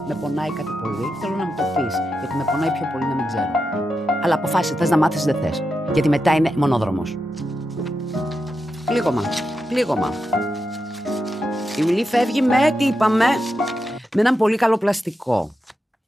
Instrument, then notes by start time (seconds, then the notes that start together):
felt piano
Already playing: C#2 F3 D#5 F5 A#5
0.12 G#2
0.48 F3 C#6
0.67 D#6
0.85 C#3 C#6
1.03 C6
1.21 F3 A#5
1.39 G#5
1.58 F#2 A#4 C#5 F#5
1.76 F5
1.94 C#4 F#5
2.12 G#5
2.31 C#3 A#5
2.48 F5
2.66 C#4 F#5
2.83 G#5
3.01 A#3 A#5
3.19 G#5
3.33 C#4 F#5 G#5
3.55 F5
3.72 G#2 G#4 D#5
3.90 C#5
4.08 C#4 F5
4.27 D#5
4.44 D#3 C#5
4.62 A#4
4.80 G#2 D#4 G#4 C5
4.98 C#5
5.16 D#3 D#5
5.34 C#5
5.51 C4 C5
5.71 D#5
5.88 C#2 F4 A#4 C#5
6.25 F3
6.63 G#2
7.01 F3
7.39 C#3
7.77 F3
8.14 D#2 F#4 D#5
8.88 F#3 A#3 D#4 G#4 F5
9.24 F#3 A#3 D#4 D#5 G#5
9.96 F#3 A#3 D#4 A#4 F#5
10.33 G#2 G#4 F5
11.05 G#3 C4 D#4 F#4 D#5
11.42 G#3 C4 D#4 C5 G#5
12.13 G#3 C4 D#4
12.48 A#2 C#5 G#5
13.21 A#3 C#4 F4 C#5 A#5
13.58 A#3 C#4 F4 F5 C#6